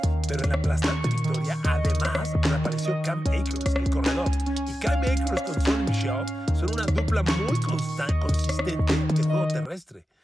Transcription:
0.03 0.42 D#2 loud
0.03 1.23 D#3 medium
0.03 closed hi-hat medium
0.24 closed hi-hat medium
0.29 closed hi-hat medium
0.34 closed hi-hat medium
0.39 closed hi-hat soft
0.44 0.63 D#2 loud
0.44 cross-stick medium
0.44 closed hi-hat medium
0.54 cross-stick loud
0.64 1.03 D#2 loud
0.64 closed hi-hat medium
0.84 3.26 C#6 medium
0.84 snare loud
0.84 clap medium
0.84 closed hi-hat medium
1.04 1.62 A#2 loud
1.04 closed hi-hat medium
1.11 closed hi-hat medium
1.18 closed hi-hat medium
1.24 2.44 D#3 medium
1.24 closed hi-hat soft
1.34 closed hi-hat medium
1.44 open hi-hat medium
1.65 1.84 D#2 loud
1.65 2.84 D#5 medium
1.65 closed hi-hat medium
1.85 2.33 D#2 loud
1.85 closed hi-hat medium
1.90 closed hi-hat medium
1.95 closed hi-hat medium
2.00 closed hi-hat medium
2.05 cross-stick medium
2.05 closed hi-hat medium
2.15 cross-stick loud
2.25 closed hi-hat medium
2.35 2.64 D#2 loud
2.45 3.26 D#3 loud
2.45 snare loud
2.45 clap medium
2.45 closed hi-hat medium
2.65 3.23 D#3 loud
2.65 closed hi-hat soft
2.72 closed hi-hat medium
2.79 closed hi-hat medium
2.85 3.26 D#5 medium
3.05 closed hi-hat medium
3.26 3.64 C#2 loud
3.26 4.45 C#4 medium
3.26 closed hi-hat medium
3.46 closed hi-hat medium
3.51 closed hi-hat medium
3.56 closed hi-hat medium
3.61 closed hi-hat soft
3.66 3.85 C#2 loud
3.66 cross-stick medium
3.66 closed hi-hat medium
3.76 cross-stick loud
3.86 4.25 C#2 loud
3.86 closed hi-hat medium
4.06 6.48 G#5 medium
4.06 snare loud
4.06 clap medium
4.06 closed hi-hat medium
4.26 4.84 C#2 loud
4.26 closed hi-hat medium
4.33 closed hi-hat medium
4.40 closed hi-hat medium
4.46 5.66 C#4 medium
4.46 closed hi-hat soft
4.56 closed hi-hat medium
4.67 open hi-hat medium
4.87 5.06 C#2 loud
4.87 6.06 F5 medium
4.87 closed hi-hat medium
5.07 5.36 C#2 loud
5.07 closed hi-hat medium
5.17 closed hi-hat medium
5.27 closed hi-hat medium
5.37 cross-stick loud
5.47 closed hi-hat medium
5.47 open hi-hat soft
5.54 5.86 C#2 loud
5.54 closed hi-hat medium
5.60 closed hi-hat soft
5.67 6.48 C#4 loud
5.67 snare loud
5.67 clap medium
5.67 closed hi-hat medium
5.87 6.45 G#2 loud
5.87 closed hi-hat medium
5.94 closed hi-hat medium
6.01 closed hi-hat medium
6.08 6.48 F5 medium
6.28 closed hi-hat medium
6.48 6.86 D#2 loud
6.48 7.67 D#3 medium
6.48 closed hi-hat medium
6.68 closed hi-hat medium
6.73 closed hi-hat medium
6.78 closed hi-hat medium
6.83 closed hi-hat soft
6.88 7.07 D#2 loud
6.88 cross-stick medium
6.88 closed hi-hat medium
6.98 cross-stick loud
7.08 7.47 D#2 loud
7.08 closed hi-hat medium
7.28 9.65 C#6 medium
7.28 snare loud
7.28 clap medium
7.28 closed hi-hat medium
7.48 8.06 A#2 loud
7.48 closed hi-hat medium
7.55 closed hi-hat medium
7.62 closed hi-hat medium
7.69 8.88 D#3 medium
7.69 closed hi-hat soft
7.79 closed hi-hat medium
7.89 open hi-hat medium
8.09 8.28 D#2 loud
8.09 9.28 D#5 medium
8.09 closed hi-hat medium
8.29 8.77 D#2 loud
8.29 closed hi-hat medium
8.34 closed hi-hat medium
8.39 closed hi-hat medium
8.44 closed hi-hat medium
8.49 cross-stick medium
8.49 closed hi-hat medium
8.59 cross-stick loud
8.69 closed hi-hat medium
8.79 9.08 D#2 loud
8.89 9.65 D#3 loud
8.89 snare loud
8.89 clap medium
8.89 closed hi-hat medium
9.10 9.65 D#3 loud
9.10 closed hi-hat soft
9.16 closed hi-hat medium
9.23 closed hi-hat medium
9.30 9.65 D#5 medium
9.50 closed hi-hat medium

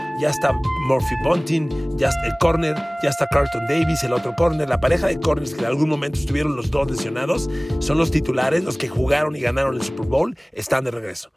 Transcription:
0.00 1.01 D3 medium
0.00 1.02 C4 medium
0.00 1.02 E4 medium
0.00 1.02 F4 medium
0.00 1.03 A4 loud
0.00 0.24 A5 medium
0.15 shaker medium
0.28 0.60 A5 medium
0.28 closed hi-hat medium
0.49 0.61 G1 loud
0.49 kick loud
0.49 shaker medium
0.64 0.96 C6 loud
0.64 kick medium
0.64 closed hi-hat medium
0.64 shaker medium
0.84 shaker medium
0.99 1.28 F1 loud
0.99 1.32 A5 medium
0.99 kick medium
0.99 closed hi-hat medium
0.99 shaker soft
1.19 1.69 D3 medium
1.19 1.70 C4 medium
1.19 1.70 E4 medium
1.19 1.69 F4 medium
1.19 1.70 A4 medium
1.19 shaker medium
1.34 snare loud
1.34 clap medium
1.34 closed hi-hat loud
1.34 shaker medium
1.56 shaker medium
1.68 1.98 G1 loud
1.68 2.02 G2 loud
1.68 2.02 A#3 medium
1.68 2.03 D4 medium
1.68 2.03 F4 medium
1.68 2.03 A4 loud
1.68 closed hi-hat medium
1.68 shaker medium
1.90 shaker soft
2.04 2.33 G1 loud
2.04 2.37 F5 loud
2.04 kick loud
2.04 closed hi-hat medium
2.04 shaker medium
2.26 snare soft
2.26 shaker soft
2.40 2.58 A1 loud
2.40 4.84 F5 medium
2.40 kick medium
2.40 closed hi-hat medium
2.61 shaker soft
2.76 snare loud
2.76 clap loud
2.76 closed hi-hat loud
2.76 shaker medium
2.97 shaker medium
3.11 closed hi-hat medium
3.31 3.43 A#1 medium
3.31 kick loud
3.31 shaker medium
3.46 closed hi-hat medium
3.46 shaker medium
3.67 shaker medium
3.82 kick medium
3.82 closed hi-hat medium
3.82 shaker soft
4.03 shaker medium
4.16 snare loud
4.16 clap medium
4.16 closed hi-hat loud
4.16 shaker medium
4.38 kick medium
4.38 shaker soft
4.52 closed hi-hat medium
4.52 shaker medium
4.73 4.85 E1 medium
4.73 kick loud
4.73 shaker soft
4.86 5.16 D1 loud
4.86 6.66 D3 medium
4.86 6.66 C4 medium
4.86 6.67 E4 loud
4.86 6.67 F4 medium
4.86 6.67 A4 loud
4.86 kick loud
4.86 closed hi-hat medium
4.86 shaker medium
5.08 shaker soft
5.22 kick loud
5.22 closed hi-hat medium
5.43 shaker soft
5.59 snare loud
5.59 clap loud
5.59 closed hi-hat loud
5.59 shaker medium
5.80 shaker medium
5.93 closed hi-hat medium
6.13 6.25 G1 loud
6.13 kick loud
6.13 shaker medium
6.28 kick loud
6.28 closed hi-hat medium
6.28 shaker medium
6.49 shaker medium
6.64 6.92 F1 loud
6.64 kick medium
6.64 closed hi-hat medium
6.64 shaker soft
6.84 7.34 D3 medium
6.84 7.34 C4 medium
6.84 7.35 E4 medium
6.84 7.34 F4 medium
6.84 7.35 A4 loud
6.84 shaker medium
6.99 snare loud
6.99 clap medium
6.99 closed hi-hat medium
6.99 shaker medium
7.20 shaker medium
7.33 7.63 G1 loud
7.33 7.67 G2 loud
7.33 7.67 A#3 medium
7.33 7.68 D4 medium
7.33 7.68 F4 medium
7.33 7.68 A4 loud
7.33 closed hi-hat medium
7.33 shaker medium
7.55 shaker soft
7.69 7.98 G1 loud
7.69 9.49 G2 medium
7.69 9.49 A#3 medium
7.69 9.49 D4 medium
7.69 9.49 F4 medium
7.69 9.50 A4 loud
7.69 kick loud
7.69 closed hi-hat medium
7.69 shaker medium
7.91 snare soft
7.91 shaker soft
8.05 8.22 A1 loud
8.05 kick loud
8.05 closed hi-hat medium
8.25 shaker soft
8.41 snare loud
8.41 clap medium
8.41 closed hi-hat loud
8.41 shaker medium
8.62 shaker medium
8.76 closed hi-hat medium
8.96 9.08 A#1 medium
8.96 kick loud
8.96 shaker medium
9.11 closed hi-hat medium
9.11 shaker medium
9.32 shaker medium
9.47 kick medium
9.47 closed hi-hat medium
9.47 shaker soft
9.66 10.13 G2 medium
9.66 10.13 A#3 medium
9.66 10.13 D4 medium
9.66 10.14 F4 medium
9.66 10.14 A4 loud
9.66 shaker medium
9.81 snare loud
9.81 clap medium
9.81 closed hi-hat loud
9.81 shaker medium
10.03 kick medium
10.03 shaker medium
10.17 open hi-hat medium
10.17 shaker medium

